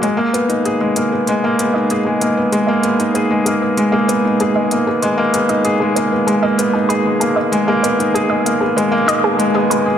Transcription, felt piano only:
0.02 G#3
0.17 A#3
0.33 B3
0.49 D#4
0.66 G#4
0.81 G#3
0.97 A#3
1.13 B3
1.28 G#3
1.44 A#3
1.60 B3
1.76 D#4
1.91 G#4
2.06 G#3
2.21 A#3
2.37 B3
2.53 G#3
2.68 A#3
2.84 B3
3.00 D#4
3.15 G#4
3.31 G#3
3.46 A#3
3.62 B3
3.77 G#3
3.92 A#3
4.08 B3
4.25 D#4
4.41 G#4
4.55 G#3
4.72 A#3
4.87 B3
5.03 G#3
5.18 A#3
5.34 B3
5.49 D#4
5.65 G#4
5.82 G#3
5.97 A#3
6.12 B3
6.27 G#3
6.43 A#3
6.58 B3
6.75 D#4
6.89 G#4
7.05 G#3
7.21 A#3
7.37 B3
7.52 G#3
7.68 A#3
7.84 B3
7.99 D#4
8.15 G#4
8.30 G#3
8.46 A#3
8.61 B3
8.77 G#3
8.92 A#3
9.06 D#4
9.23 B3
9.39 G#3
9.54 B3
9.70 G#3
9.86 G#4

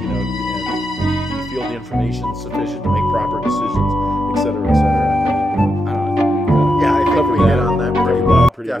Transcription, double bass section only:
0.06 B1
1.00 F#1
1.94 B1
2.85 F#1
3.76 G1
4.67 D2
5.58 G1
6.49 D2
7.39 F#1
8.28 E1

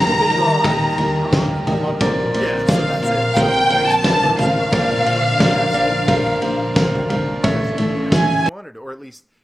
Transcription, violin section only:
Already playing: A#5
2.69 F5
3.03 F5
3.37 G5
3.89 A5
4.38 F5
8.13 G#5

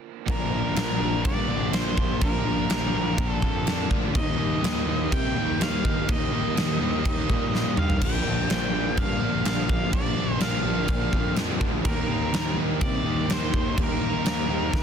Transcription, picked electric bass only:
0.27 A#1
0.52 A#1
0.77 A#1
1.01 A#1
1.25 G2
1.48 A#1
1.72 A#1
1.97 A#1
2.21 A#1
2.45 A#1
2.69 A#1
2.93 A#1
3.18 A#1
3.42 F2
3.66 F2
3.90 D2
4.15 D#2
4.39 D#2
4.63 D#2
4.86 D#2
5.12 C3
5.35 D#2
5.60 D#2
5.85 D#2
6.09 D#2
6.32 D#2
6.57 D#2
6.80 D#2
7.05 D#2
7.30 A#2
7.53 A#2
7.77 G2
8.02 A#1
8.25 A#1
8.51 A#1
8.75 A#1
8.98 G2
9.22 A#1
9.45 A#1
9.69 A#1
9.93 A#1
10.17 A#1
10.40 A#1
10.64 A#1
10.88 A#1
11.13 F2
11.37 F2
11.61 D2
11.85 D#2
12.09 D#2
12.32 D#2
12.56 D#2
12.81 C3
13.03 D#2
13.28 D#2
13.53 D#2
13.78 D#2
14.01 D#2
14.25 D#2
14.49 D#2
14.73 D#2

